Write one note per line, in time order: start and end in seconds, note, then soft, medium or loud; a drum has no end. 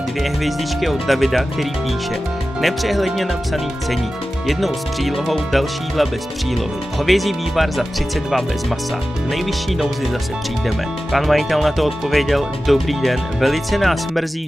0.00 0.31 G2 medium
0.06 0.31 F3 medium
0.06 0.31 A#3 medium
0.06 0.32 D4 medium
0.06 muted cavaquinho stroke soft
0.06 cross-stick medium
0.06 ride soft
0.17 0.32 A#4 medium
0.17 0.32 D5 medium
0.17 0.31 F5 medium
0.17 kick medium
0.17 ride medium
0.33 0.83 D3 medium
0.33 0.45 G4 soft
0.33 0.46 A#4 soft
0.33 0.46 D5 soft
0.33 0.45 F5 soft
0.33 kick medium
0.33 cross-stick medium
0.33 ride soft
0.46 0.81 F3 medium
0.46 0.82 A#3 medium
0.46 0.82 D4 medium
0.46 0.72 A#4 medium
0.46 0.70 D5 medium
0.46 0.69 F5 medium
0.59 cross-stick medium
0.59 ride soft
0.70 0.84 A#4 medium
0.70 0.84 D5 medium
0.70 0.83 F5 medium
0.70 kick medium
0.70 cross-stick medium
0.70 ride soft
0.85 1.35 F#2 medium
0.85 1.19 E3 medium
0.85 1.19 A#3 medium
0.85 1.19 D#4 medium
0.85 0.97 F#4 soft
0.85 0.97 A#4 soft
0.85 0.98 C#5 soft
0.85 0.98 E5 soft
0.85 kick medium
0.85 ride soft
0.99 1.24 A#4 medium
0.99 1.23 C#5 medium
0.99 1.21 E5 medium
0.99 cross-stick medium
1.11 ride soft
1.22 1.37 A#4 medium
1.22 1.36 C#5 medium
1.22 1.35 E5 medium
1.22 kick medium
1.22 cross-stick medium
1.22 ride soft
1.37 1.87 C#3 medium
1.37 1.72 E3 soft
1.37 1.72 A#3 medium
1.37 1.72 D#4 medium
1.37 muted cavaquinho stroke soft
1.37 kick medium
1.37 ride soft
1.51 1.61 A#4 medium
1.51 1.62 C#5 medium
1.51 1.63 E5 medium
1.51 cross-stick medium
1.61 1.74 F#4 soft
1.61 1.75 A#4 soft
1.61 1.74 C#5 soft
1.61 1.73 E5 soft
1.61 ride soft
1.74 2.10 A3 medium
1.74 2.10 E4 medium
1.74 2.11 G4 medium
1.74 1.88 A#4 medium
1.74 1.88 C#5 medium
1.74 1.87 E5 medium
1.74 kick medium
1.74 cross-stick medium
1.74 ride soft
1.89 2.38 F3 medium
1.89 2.01 E4 soft
1.89 2.02 A4 soft
1.89 2.02 C5 medium
1.89 2.02 F5 medium
1.89 kick medium
1.89 cross-stick medium
1.89 ride soft
2.03 2.14 A4 medium
2.03 2.14 C5 medium
2.03 2.15 F5 medium
2.14 2.50 A3 medium
2.14 2.50 E4 medium
2.14 2.50 G4 medium
2.14 muted cavaquinho stroke soft
2.14 cross-stick medium
2.14 ride soft
2.25 2.40 A4 medium
2.25 2.39 C5 medium
2.25 2.39 F5 medium
2.25 kick medium
2.25 ride soft
2.40 2.91 C3 medium
2.40 2.53 E4 soft
2.40 2.53 A4 soft
2.40 2.54 C5 soft
2.40 2.54 F5 medium
2.40 kick medium
2.40 cross-stick medium
2.40 ride soft
2.55 2.90 A3 medium
2.55 2.90 E4 medium
2.55 2.90 G4 medium
2.55 2.78 A4 medium
2.55 2.78 C5 medium
2.55 2.77 F5 medium
2.66 cross-stick medium
2.66 ride soft
2.78 2.92 A4 soft
2.78 2.91 C5 medium
2.78 2.91 F5 medium
2.78 kick medium
2.78 cross-stick medium
2.78 ride soft
2.92 3.42 F3 medium
2.92 3.41 A3 medium
2.92 3.05 E4 soft
2.92 3.41 E4 medium
2.92 3.41 G4 medium
2.92 3.05 A4 soft
2.92 3.06 C5 medium
2.92 3.05 F5 medium
2.92 kick medium
2.92 ride soft
3.06 3.30 A4 medium
3.06 3.29 C5 medium
3.06 3.28 F5 medium
3.06 cross-stick medium
3.18 ride soft
3.29 3.43 A4 medium
3.29 3.43 C5 medium
3.29 3.42 F5 medium
3.29 kick medium
3.29 cross-stick medium
3.29 ride soft
3.44 3.95 C3 medium
3.44 3.70 A3 medium
3.44 3.70 E4 medium
3.44 3.70 G4 medium
3.44 muted cavaquinho stroke soft
3.44 kick medium
3.44 ride soft
3.58 3.70 A4 medium
3.58 3.71 C5 medium
3.58 3.70 F5 medium
3.58 cross-stick medium
3.70 3.82 E4 soft
3.70 3.83 A4 soft
3.70 3.82 C5 medium
3.70 3.82 F5 medium
3.70 ride soft
3.81 4.17 C#4 medium
3.81 4.18 E4 soft
3.81 3.96 A4 medium
3.81 4.18 A#4 medium
3.81 3.96 C5 medium
3.81 3.95 F5 medium
3.81 kick medium
3.81 cross-stick medium
3.81 ride soft
3.96 4.46 F#3 medium
3.96 4.09 F#4 soft
3.96 4.10 A#4 medium
3.96 4.10 C#5 medium
3.96 4.10 E5 medium
3.96 kick medium
3.96 cross-stick medium
3.96 ride soft
4.11 4.22 A#4 medium
4.11 4.22 C#5 soft
4.11 4.23 E5 medium
4.21 4.46 C#4 medium
4.21 4.46 E4 medium
4.21 4.47 A#4 medium
4.21 muted cavaquinho stroke soft
4.21 cross-stick medium
4.21 ride soft
4.33 4.48 C#5 medium
4.33 4.47 E5 medium
4.33 kick medium
4.33 ride soft
4.38 4.49 A#4 medium
4.48 4.98 C#3 medium
4.48 4.62 F#4 soft
4.48 4.62 A#4 soft
4.48 4.62 C#5 soft
4.48 kick medium
4.48 cross-stick medium
4.48 ride soft
4.53 4.63 E5 soft
4.62 4.97 C#4 medium
4.62 4.97 E4 medium
4.62 4.97 A#4 medium
4.62 4.87 C#5 medium
4.62 4.86 E5 medium
4.66 4.88 A#4 medium
4.74 cross-stick medium
4.74 ride soft
4.86 5.00 A#4 medium
4.86 5.00 C#5 medium
4.86 4.99 E5 medium
4.86 kick medium
4.86 cross-stick medium
4.86 ride soft
4.99 5.49 F#3 medium
4.99 5.22 C#4 medium
4.99 5.22 E4 soft
4.99 5.13 F#4 soft
4.99 5.22 A#4 medium
4.99 5.14 A#4 soft
4.99 kick medium
4.99 ride soft
5.04 5.14 C#5 soft
5.04 5.15 E5 medium
5.14 5.39 A#4 soft
5.14 5.38 C#5 medium
5.14 5.37 E5 medium
5.14 cross-stick medium
5.25 5.48 C#4 soft
5.25 5.48 E4 medium
5.25 5.48 A#4 medium
5.25 ride soft
5.38 5.52 A#4 medium
5.38 5.51 C#5 medium
5.38 5.51 E5 medium
5.38 kick medium
5.38 cross-stick medium
5.38 ride soft
5.52 6.02 C#3 medium
5.52 5.77 C#4 soft
5.52 5.77 E4 soft
5.52 5.77 A#4 medium
5.52 muted cavaquinho stroke soft
5.52 kick medium
5.52 ride soft
5.65 5.77 A#4 soft
5.65 5.78 C#5 medium
5.65 5.77 E5 medium
5.65 cross-stick medium
5.77 5.90 F#4 soft
5.77 5.90 A#4 soft
5.77 5.89 C#5 soft
5.77 5.88 E5 medium
5.77 ride soft
5.89 6.25 D4 medium
5.89 6.25 A4 medium
5.89 6.03 A#4 medium
5.89 6.03 C#5 medium
5.89 6.26 C#5 medium
5.89 6.02 E5 medium
5.89 kick medium
5.89 cross-stick medium
5.89 ride medium
6.05 6.54 B3 medium
6.05 6.17 D4 soft
6.05 6.17 A4 medium
6.05 6.17 B4 soft
6.05 6.17 D5 soft
6.05 kick medium
6.05 cross-stick medium
6.05 ride soft
6.18 6.29 A4 medium
6.18 6.29 B4 medium
6.18 6.29 D5 medium
6.30 6.54 D4 medium
6.30 6.55 A4 medium
6.30 6.55 C#5 medium
6.30 muted cavaquinho stroke soft
6.30 cross-stick soft
6.30 ride soft
6.41 6.56 A4 medium
6.41 6.55 B4 medium
6.41 6.54 D5 medium
6.41 kick medium
6.41 ride medium
6.56 7.06 F#3 medium
6.56 6.68 D4 soft
6.56 6.69 A4 soft
6.56 6.68 B4 soft
6.56 6.67 D5 soft
6.56 kick medium
6.56 cross-stick medium
6.56 ride soft
6.68 7.05 D4 medium
6.68 6.91 A4 soft
6.68 7.06 A4 medium
6.68 6.90 B4 medium
6.68 7.05 C#5 medium
6.68 6.90 D5 medium
6.81 cross-stick medium
6.81 ride soft
6.91 7.05 A4 soft
6.91 7.05 B4 medium
6.91 7.05 D5 medium
6.91 kick medium
6.91 cross-stick medium
6.91 ride soft
7.06 7.58 B3 medium
7.06 7.19 D4 soft
7.06 7.42 D4 soft
7.06 7.19 A4 soft
7.06 7.42 A4 medium
7.06 7.19 B4 medium
7.06 7.42 C#5 medium
7.06 7.18 D5 soft
7.06 kick medium
7.06 ride soft
7.19 7.43 A4 medium
7.19 7.43 B4 medium
7.19 7.41 D5 medium
7.19 cross-stick medium
7.34 ride soft
7.43 7.58 A4 medium
7.43 7.58 B4 medium
7.43 7.57 D5 medium
7.43 kick soft
7.43 cross-stick medium
7.43 ride soft
7.59 8.10 F#3 medium
7.59 7.85 D4 medium
7.59 7.85 A4 soft
7.59 7.85 C#5 medium
7.59 muted cavaquinho stroke soft
7.59 kick medium
7.59 ride soft
7.72 7.82 A4 medium
7.72 7.83 B4 medium
7.72 7.83 D5 medium
7.72 cross-stick medium
7.83 7.96 D4 soft
7.83 7.95 A4 soft
7.83 7.94 B4 soft
7.83 7.93 D5 medium
7.83 ride soft
7.94 8.33 B3 medium
7.94 8.33 D4 medium
7.94 8.10 A4 medium
7.94 8.09 B4 medium
7.94 8.09 D5 medium
7.94 kick medium
7.94 cross-stick medium
7.94 ride soft
7.98 8.34 G#4 medium
8.10 8.61 E3 medium
8.10 8.23 E4 medium
8.10 8.23 G#4 medium
8.10 8.23 B4 soft
8.10 8.22 D5 medium
8.10 kick medium
8.10 cross-stick medium
8.10 ride soft
8.23 8.35 G#4 medium
8.23 8.36 B4 medium
8.23 8.35 D5 medium
8.36 8.72 B3 medium
8.36 8.72 D4 medium
8.36 8.73 G#4 medium
8.36 muted cavaquinho stroke soft
8.36 cross-stick medium
8.36 ride soft
8.47 8.62 G#4 soft
8.47 8.61 B4 medium
8.47 8.61 D5 medium
8.47 kick medium
8.47 ride soft
8.63 9.13 B2 medium
8.63 8.76 E4 soft
8.63 8.76 G#4 soft
8.63 8.76 B4 soft
8.63 8.75 D5 soft
8.63 kick medium
8.63 cross-stick medium
8.63 ride soft
8.76 9.12 B3 medium
8.76 9.12 D4 medium
8.76 9.12 G#4 medium
8.76 9.00 G#4 soft
8.76 8.99 B4 medium
8.76 8.98 D5 medium
8.89 cross-stick medium
8.89 ride soft
8.99 9.13 G#4 medium
8.99 9.14 B4 medium
8.99 9.13 D5 medium
8.99 kick medium
8.99 cross-stick medium
8.99 ride soft
9.14 9.65 E3 medium
9.14 9.63 B3 soft
9.14 9.64 D4 medium
9.14 9.27 E4 soft
9.14 9.27 G#4 soft
9.14 9.63 G#4 medium
9.14 9.27 B4 soft
9.14 9.26 D5 medium
9.14 kick medium
9.14 ride soft
9.27 9.51 G#4 medium
9.27 9.50 B4 medium
9.27 9.49 D5 medium
9.27 cross-stick medium
9.41 ride soft
9.50 9.66 G#4 medium
9.50 9.65 B4 medium
9.50 9.64 D5 medium
9.50 kick medium
9.50 cross-stick medium
9.50 ride soft
9.67 10.17 B2 medium
9.67 10.03 B3 medium
9.67 10.03 D4 soft
9.67 10.03 G#4 medium
9.67 muted cavaquinho stroke soft
9.67 kick medium
9.67 ride soft
9.79 9.90 G#4 soft
9.79 9.91 B4 medium
9.79 9.92 D5 medium
9.79 cross-stick medium
9.91 10.04 E4 soft
9.91 10.03 G#4 soft
9.91 10.02 B4 soft
9.91 10.01 D5 soft
9.91 ride medium
10.02 10.41 G#3 medium
10.02 10.41 C#4 medium
10.02 10.41 E4 medium
10.02 10.16 G#4 medium
10.02 10.17 B4 medium
10.02 10.17 D5 medium
10.02 kick medium
10.02 cross-stick medium
10.02 ride soft
10.17 10.69 A2 medium
10.17 10.30 G#4 soft
10.17 10.31 C#5 soft
10.17 10.32 E5 soft
10.17 10.31 A5 soft
10.17 kick medium
10.17 cross-stick medium
10.17 ride soft
10.32 10.42 C#5 medium
10.32 10.42 E5 medium
10.32 10.43 A5 medium
10.42 10.69 G#3 medium
10.42 10.69 C#4 medium
10.42 10.70 E4 medium
10.42 muted cavaquinho stroke soft
10.42 cross-stick medium
10.42 ride soft
10.55 10.69 C#5 soft
10.55 10.69 E5 medium
10.55 10.69 A5 medium
10.55 kick medium
10.55 ride soft
10.69 11.21 E3 medium
10.69 10.83 G#4 soft
10.69 10.83 C#5 soft
10.69 10.83 E5 soft
10.69 10.82 A5 soft
10.69 kick medium
10.69 cross-stick medium
10.69 ride soft
10.83 11.20 G#3 medium
10.83 11.20 C#4 medium
10.83 11.20 E4 medium
10.83 11.09 C#5 medium
10.83 11.08 E5 medium
10.83 11.06 A5 medium
10.97 cross-stick medium
10.97 ride soft
11.08 11.22 C#5 soft
11.08 11.22 E5 medium
11.08 11.21 A5 medium
11.08 kick soft
11.08 cross-stick medium
11.08 ride soft
11.24 11.73 A2 medium
11.24 11.57 G#3 medium
11.24 11.57 C#4 medium
11.24 11.58 E4 medium
11.24 11.36 G#4 soft
11.24 11.36 C#5 medium
11.24 11.36 E5 soft
11.24 11.37 A5 medium
11.24 kick medium
11.24 ride soft
11.38 11.61 C#5 medium
11.38 11.60 E5 medium
11.38 11.59 A5 medium
11.38 cross-stick medium
11.49 ride soft
11.60 11.74 C#5 soft
11.60 11.74 E5 medium
11.60 11.73 A5 medium
11.60 kick medium
11.60 cross-stick medium
11.60 ride soft
11.76 12.25 E3 medium
11.76 12.10 G#3 medium
11.76 12.11 C#4 soft
11.76 12.11 E4 medium
11.76 kick medium
11.76 ride soft
11.88 11.99 C#5 medium
11.88 12.00 E5 medium
11.88 12.00 A5 medium
11.88 cross-stick medium
12.00 12.13 G#4 soft
12.00 12.12 C#5 medium
12.00 12.12 E5 soft
12.00 12.10 A5 medium
12.00 ride soft
12.11 12.49 G#3 medium
12.11 12.49 C#4 medium
12.11 12.49 E4 medium
12.11 12.26 C#5 medium
12.11 12.26 E5 medium
12.11 12.25 A5 medium
12.11 kick medium
12.11 cross-stick medium
12.11 ride soft
12.28 12.77 A2 medium
12.28 12.39 G#4 medium
12.28 12.40 C#5 soft
12.28 12.40 E5 medium
12.28 12.40 A5 soft
12.28 kick medium
12.28 cross-stick medium
12.28 ride soft
12.41 12.52 C#5 medium
12.41 12.53 E5 medium
12.41 12.53 A5 medium
12.52 12.77 G#3 medium
12.52 12.77 C#4 medium
12.52 12.78 E4 medium
12.52 muted cavaquinho stroke soft
12.52 cross-stick medium
12.52 ride soft
12.64 12.78 C#5 medium
12.64 12.78 E5 medium
12.64 12.77 A5 medium
12.64 kick medium
12.64 ride medium
12.79 13.28 E3 medium
12.79 12.91 G#4 soft
12.79 12.92 C#5 soft
12.79 12.92 E5 soft
12.79 12.92 A5 soft
12.79 kick medium
12.79 cross-stick medium
12.79 ride soft
12.92 13.27 G#3 medium
12.92 13.27 C#4 medium
12.92 13.27 E4 medium
12.92 13.17 C#5 medium
12.92 13.17 E5 medium
12.92 13.15 A5 medium
13.05 cross-stick medium
13.05 ride soft
13.16 13.30 C#5 soft
13.16 13.30 E5 medium
13.16 13.29 A5 medium
13.16 kick medium
13.16 cross-stick medium
13.16 ride soft
13.31 13.81 A2 medium
13.31 13.46 G#3 medium
13.31 13.47 C#4 medium
13.31 13.47 E4 medium
13.31 13.43 G#4 soft
13.31 13.44 C#5 soft
13.31 13.44 E5 medium
13.31 13.44 A5 medium
13.31 kick medium
13.31 ride soft
13.45 13.70 C#5 medium
13.45 13.69 E5 medium
13.45 13.68 A5 medium
13.45 cross-stick medium
13.56 13.79 G#3 soft
13.56 13.79 C#4 medium
13.56 13.79 E4 medium
13.56 ride soft
13.69 13.83 C#5 medium
13.69 13.82 E5 medium
13.69 13.81 A5 medium
13.69 kick medium
13.69 cross-stick medium
13.69 ride soft
13.84 14.10 E3 medium
13.84 14.10 G#3 soft
13.84 14.10 C#4 medium
13.84 14.10 E4 medium
13.84 muted cavaquinho stroke soft
13.84 kick medium
13.84 ride soft
13.97 14.09 C#5 medium
13.97 14.10 E5 medium
13.97 14.09 A5 medium
13.97 cross-stick medium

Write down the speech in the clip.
dvě hvězdičky od Davida, který píše Nepřehledně napsaný ceník. Jednou s přílohou, další jídla bez přílohy. Hovězí vývar za 32 bez masa. V nejvyšší nouzi zase přijdeme. Pan majitel na to odpověděl, dobrý den, velice nás mrzí,